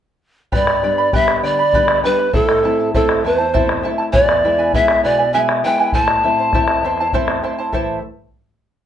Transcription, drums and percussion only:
0.52 bombo low
0.67 bombo rim
1.13 bombo low
1.28 bombo rim
1.73 bombo low
1.88 bombo rim
2.19 bombo rim
2.34 bombo low
2.49 bombo rim
2.94 bombo low
3.09 bombo rim
3.55 bombo low
3.69 bombo rim
4.00 bombo rim
4.13 bombo low
4.29 bombo rim
4.73 bombo low
4.88 bombo rim
5.49 bombo rim
5.78 bombo rim
5.92 bombo low
6.08 bombo rim
6.23 bombo rim
6.53 bombo rim, bombo low
6.68 bombo rim
6.83 bombo rim
6.97 bombo rim
7.13 bombo low
7.28 bombo rim
7.73 bombo low

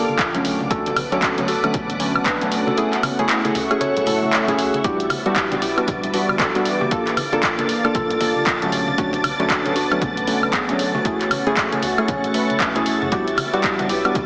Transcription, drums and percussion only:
0.08 high conga
0.19 kick, clap, closed hi-hat
0.34 closed hi-hat, low conga
0.45 open hi-hat, muted conga
0.60 high conga
0.70 kick, closed hi-hat
0.86 closed hi-hat, muted conga
0.96 open hi-hat, high conga, high woodblock
1.12 closed hi-hat
1.22 kick, clap, closed hi-hat
1.38 closed hi-hat, muted conga, high conga
1.48 open hi-hat
1.64 closed hi-hat, high woodblock
1.74 kick, closed hi-hat, muted conga, high conga
1.89 closed hi-hat, low conga
2.00 open hi-hat
2.15 high conga, high woodblock
2.25 kick, clap, closed hi-hat, muted conga
2.41 closed hi-hat, low conga
2.52 open hi-hat
2.67 muted conga, high conga
2.77 closed hi-hat
2.93 clap, closed hi-hat
3.03 open hi-hat, high conga, high woodblock
3.19 closed hi-hat, muted conga
3.29 clap, closed hi-hat
3.45 closed hi-hat, high conga
3.55 open hi-hat, muted conga
3.71 closed hi-hat, high woodblock
3.81 closed hi-hat, high conga
3.97 closed hi-hat, low conga
4.06 open hi-hat, muted conga
4.22 high conga, low conga
4.33 clap, closed hi-hat
4.47 closed hi-hat, muted conga, low conga
4.58 open hi-hat
4.74 closed hi-hat, high conga
4.84 kick, closed hi-hat
5.00 closed hi-hat
5.10 open hi-hat, muted conga, high conga, high woodblock
5.26 closed hi-hat
5.36 kick, clap, closed hi-hat
5.51 closed hi-hat, muted conga, high conga
5.62 open hi-hat
5.78 closed hi-hat, high woodblock
5.87 kick, closed hi-hat, high conga
6.03 closed hi-hat, muted conga, low conga
6.14 open hi-hat
6.29 high conga, high woodblock
6.39 kick, clap, closed hi-hat, muted conga
6.55 closed hi-hat, low conga
6.65 open hi-hat
6.81 high conga
6.91 kick, closed hi-hat, muted conga
7.07 clap, closed hi-hat
7.17 open hi-hat, high conga, high woodblock
7.32 closed hi-hat, muted conga
7.43 kick, clap, closed hi-hat
7.58 closed hi-hat, high conga
7.69 open hi-hat
7.84 closed hi-hat, muted conga, high woodblock
7.95 kick, closed hi-hat, high conga
8.10 closed hi-hat, low conga
8.21 open hi-hat, muted conga
8.36 high conga
8.46 kick, clap, closed hi-hat
8.62 closed hi-hat, low conga
8.72 open hi-hat, muted conga
8.88 high conga
8.98 kick, closed hi-hat
9.13 closed hi-hat, muted conga
9.24 open hi-hat, high conga, high woodblock
9.40 closed hi-hat
9.50 kick, clap, closed hi-hat
9.65 closed hi-hat, muted conga, high conga
9.76 open hi-hat
9.91 closed hi-hat, high woodblock
10.02 kick, closed hi-hat, muted conga, high conga
10.17 closed hi-hat, low conga
10.27 open hi-hat
10.43 high conga, high woodblock
10.53 kick, clap, closed hi-hat
10.68 closed hi-hat, low conga
10.79 open hi-hat
10.95 muted conga, high conga
11.05 kick, closed hi-hat
11.21 clap, closed hi-hat
11.31 open hi-hat, high conga, high woodblock
11.46 closed hi-hat, muted conga
11.57 kick, clap, closed hi-hat
11.72 closed hi-hat, high conga
11.82 open hi-hat, muted conga
11.98 closed hi-hat, high woodblock
12.08 kick, closed hi-hat, high conga
12.24 closed hi-hat, low conga
12.34 open hi-hat, muted conga
12.50 closed hi-hat, high conga
12.60 kick, clap, closed hi-hat
12.75 closed hi-hat, muted conga, low conga
12.86 open hi-hat
13.02 high conga
13.12 kick, closed hi-hat
13.28 closed hi-hat
13.37 open hi-hat, muted conga, high conga, high woodblock
13.53 closed hi-hat
13.64 kick, clap, closed hi-hat
13.79 closed hi-hat, muted conga, high conga
13.89 open hi-hat
14.05 closed hi-hat, high woodblock
14.15 kick, closed hi-hat, high conga

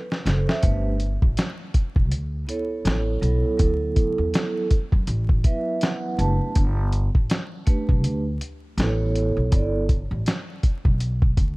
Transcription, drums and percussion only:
0.12 snare
0.26 snare, closed hi-hat
0.49 snare
0.63 kick, closed hi-hat
1.00 closed hi-hat
1.22 kick
1.37 snare, closed hi-hat
1.74 kick, closed hi-hat
1.96 kick
2.12 closed hi-hat
2.49 closed hi-hat
2.85 snare, closed hi-hat
3.23 closed hi-hat
3.59 kick, closed hi-hat
3.96 kick, closed hi-hat
4.34 snare, closed hi-hat
4.71 kick, closed hi-hat
4.92 kick
5.07 closed hi-hat
5.29 kick
5.44 kick, closed hi-hat
5.81 snare, closed hi-hat
6.19 closed hi-hat
6.55 kick, closed hi-hat
6.93 closed hi-hat
7.15 kick
7.30 snare, closed hi-hat
7.67 kick, closed hi-hat
7.89 kick
8.04 closed hi-hat
8.41 closed hi-hat
8.78 snare, closed hi-hat
9.15 closed hi-hat
9.52 kick, closed hi-hat
9.89 kick, closed hi-hat
10.26 snare, closed hi-hat
10.63 kick, closed hi-hat
10.85 kick
11.00 closed hi-hat
11.22 kick
11.37 kick, closed hi-hat

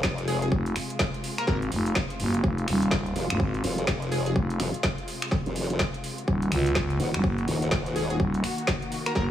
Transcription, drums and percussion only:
0.03 kick, snare
0.18 closed hi-hat
0.28 open hi-hat
0.42 closed hi-hat
0.52 kick
0.66 closed hi-hat
0.76 finger snap, open hi-hat
0.90 closed hi-hat
0.99 kick, snare
1.14 closed hi-hat
1.24 open hi-hat
1.38 finger snap, closed hi-hat
1.47 kick, snare
1.62 closed hi-hat
1.72 open hi-hat
1.86 closed hi-hat
1.95 kick, snare
2.10 closed hi-hat
2.20 open hi-hat
2.34 closed hi-hat
2.44 kick
2.58 closed hi-hat
2.68 finger snap, open hi-hat
2.82 closed hi-hat
2.91 kick, snare
3.06 closed hi-hat
3.16 open hi-hat
3.30 finger snap, closed hi-hat
3.40 kick
3.54 closed hi-hat
3.64 open hi-hat
3.78 closed hi-hat
3.87 kick, snare
4.02 closed hi-hat
4.12 open hi-hat
4.26 closed hi-hat
4.36 kick
4.50 closed hi-hat
4.60 finger snap, open hi-hat
4.74 closed hi-hat
4.83 kick, snare
4.98 closed hi-hat
5.08 open hi-hat
5.22 finger snap, closed hi-hat
5.31 kick, snare
5.46 closed hi-hat
5.56 open hi-hat
5.70 closed hi-hat
5.79 kick, snare
5.94 closed hi-hat
6.04 open hi-hat
6.18 closed hi-hat
6.28 kick
6.42 closed hi-hat
6.52 finger snap, open hi-hat
6.66 closed hi-hat
6.75 kick, snare
6.90 closed hi-hat
7.00 open hi-hat
7.14 finger snap, closed hi-hat
7.24 kick
7.38 closed hi-hat
7.48 open hi-hat
7.62 closed hi-hat
7.71 kick, snare
7.86 closed hi-hat
7.96 open hi-hat
8.10 closed hi-hat
8.20 kick
8.34 closed hi-hat
8.44 finger snap, open hi-hat
8.58 closed hi-hat
8.67 kick, snare
8.82 closed hi-hat
8.92 open hi-hat
9.06 finger snap, closed hi-hat
9.15 kick, snare

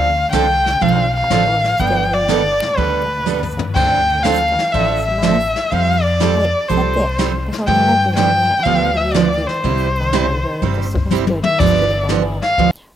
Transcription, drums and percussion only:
0.33 snare, hi-hat pedal
0.66 snare
0.82 brush sweep, kick
1.31 snare, hi-hat pedal
1.64 snare
1.80 brush sweep, kick
2.29 snare, hi-hat pedal
2.62 snare
2.78 brush sweep, kick
3.27 hi-hat pedal
3.43 floor tom
3.59 floor tom
3.76 brush sweep, kick, crash
4.25 snare, hi-hat pedal
4.59 snare
4.74 brush sweep, kick
5.23 snare, hi-hat pedal
5.56 snare
5.72 brush sweep, kick
6.21 snare, hi-hat pedal
6.70 brush sweep, kick
7.19 snare, hi-hat pedal
7.53 snare
7.67 brush sweep, kick
8.17 snare, hi-hat pedal
8.66 brush sweep, kick
9.15 snare, hi-hat pedal
9.49 snare
9.64 brush sweep, kick
10.13 snare, hi-hat pedal
10.62 brush sweep, kick
10.95 kick
11.11 hi-hat pedal, high tom
11.27 high tom
11.44 high tom
11.60 brush sweep, kick, crash
12.09 snare, hi-hat pedal
12.42 snare
12.58 brush sweep, kick

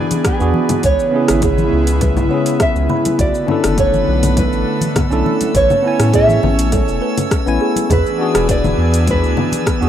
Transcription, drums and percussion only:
0.11 closed hi-hat, low conga, shaker
0.25 kick, cross-stick, closed hi-hat, shaker
0.40 shaker
0.54 low conga
0.69 closed hi-hat, high conga, low conga, shaker
0.83 kick, closed hi-hat, shaker
0.99 shaker
1.28 cross-stick, closed hi-hat, shaker
1.42 kick, closed hi-hat, low conga, shaker
1.58 low conga, shaker
1.87 closed hi-hat, shaker
2.01 kick, closed hi-hat, high conga, shaker
2.17 low conga, shaker
2.46 closed hi-hat, shaker
2.60 kick, cross-stick, closed hi-hat, shaker
2.76 shaker
2.90 low conga
3.05 closed hi-hat, high conga, shaker
3.19 kick, closed hi-hat, shaker
3.35 shaker
3.48 low conga
3.64 cross-stick, closed hi-hat, shaker
3.78 kick, closed hi-hat, shaker
3.94 low conga, shaker
4.23 closed hi-hat, low conga, shaker
4.37 kick, closed hi-hat, high conga, shaker
4.53 shaker
4.81 closed hi-hat, low conga, shaker
4.96 kick, cross-stick, closed hi-hat, low conga, shaker
5.12 shaker
5.26 low conga
5.41 closed hi-hat, high conga, shaker
5.55 kick, closed hi-hat, shaker
5.70 low conga, shaker
6.00 cross-stick, closed hi-hat, shaker
6.13 kick, closed hi-hat, shaker
6.29 low conga, shaker
6.43 low conga
6.59 closed hi-hat, shaker
6.72 kick, closed hi-hat, high conga, shaker
6.88 shaker
7.18 closed hi-hat, low conga, shaker
7.31 kick, cross-stick, closed hi-hat, shaker
7.47 shaker
7.76 closed hi-hat, high conga, shaker
7.90 kick, closed hi-hat, low conga, shaker
8.06 shaker
8.35 cross-stick, closed hi-hat, shaker
8.49 kick, closed hi-hat, shaker
8.64 low conga, shaker
8.94 closed hi-hat, shaker
9.07 kick, closed hi-hat, high conga, shaker
9.24 shaker
9.37 low conga
9.52 closed hi-hat, low conga, shaker
9.66 kick, cross-stick, closed hi-hat, shaker
9.82 shaker

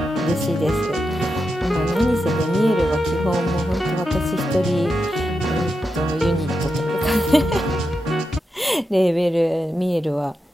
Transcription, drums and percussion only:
0.16 snare, closed hi-hat, shekere
0.29 shekere
0.41 closed hi-hat, shekere
0.56 closed hi-hat
0.69 kick, open hi-hat, shekere
0.83 closed hi-hat, shekere
0.94 closed hi-hat, shekere
1.10 snare
1.21 snare, closed hi-hat, shekere
1.34 snare, closed hi-hat, shekere
1.48 closed hi-hat, shekere
1.61 kick, snare
1.73 closed hi-hat, shekere
1.87 snare, closed hi-hat, shekere
1.99 kick, closed hi-hat, shekere
2.14 closed hi-hat
2.27 snare, closed hi-hat, shekere
2.40 snare, shekere
2.53 closed hi-hat, shekere
2.67 closed hi-hat
2.79 kick, open hi-hat, shekere
2.92 closed hi-hat, shekere
3.05 closed hi-hat, shekere
3.32 snare, closed hi-hat, shekere
3.46 snare, shekere
3.58 closed hi-hat, shekere
3.72 kick, snare
3.85 closed hi-hat, shekere
3.97 shekere
4.11 kick, closed hi-hat, shekere
4.37 snare, closed hi-hat, shekere
4.51 shekere
4.63 snare, closed hi-hat, shekere
4.77 closed hi-hat
4.90 kick, open hi-hat, shekere
5.03 closed hi-hat, shekere
5.16 closed hi-hat, shekere
5.41 snare, closed hi-hat, shekere
5.56 snare, closed hi-hat, shekere
5.68 closed hi-hat, shekere
5.82 kick, snare
5.95 closed hi-hat, shekere
6.08 closed hi-hat, shekere
6.20 kick, closed hi-hat, shekere
6.36 snare, closed hi-hat
6.48 snare, closed hi-hat, shekere
6.60 kick, snare, shekere
6.75 closed hi-hat, shekere
6.89 closed hi-hat
7.01 kick, open hi-hat, shekere
7.13 closed hi-hat, shekere
7.17 snare
7.27 closed hi-hat, shekere
7.41 kick
7.52 kick, snare, closed hi-hat, shekere
7.67 snare, shekere
7.79 closed hi-hat, shekere
7.93 kick
8.06 closed hi-hat, shekere
8.19 shekere
8.33 kick, closed hi-hat, shekere

